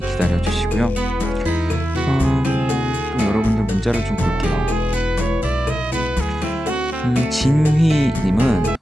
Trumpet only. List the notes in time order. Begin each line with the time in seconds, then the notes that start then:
Already playing: F#4
0.97 B3
1.24 C#4
1.47 D#4
1.73 E4
1.96 F#4
2.23 G#4
2.46 G#4
4.22 A4
4.45 G4
4.72 G#4
4.95 B4
5.21 C#5
5.44 D5
5.70 D#5
5.93 B4
6.20 G#4
6.44 E4
6.69 F#4
6.92 C4
8.67 E5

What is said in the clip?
기다려 주시고요. 음, 또 여러분들 문자를 좀 볼게요. 음, 진휘님은,